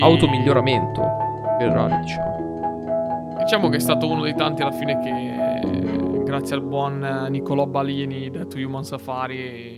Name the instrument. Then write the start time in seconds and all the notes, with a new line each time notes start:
felt piano
Already playing: D2 A2 F#4 E5 F#5 A5
0.06 F#5
0.28 A5
0.50 F#4
0.72 A5
0.97 E5
1.20 A5
1.44 E5
1.66 E2 E5
1.92 G#5
2.15 E5
2.38 E4
2.63 G#5
2.87 E5
3.10 G#5
3.36 E5
3.62 B2 E4
3.85 E5
4.11 G#5
4.36 E4
4.61 G#5
4.85 E5
5.11 G#5
5.37 E5
5.63 F#2
5.72 C#3
5.83 A3
5.93 C#4
6.02 F#4
6.13 G#4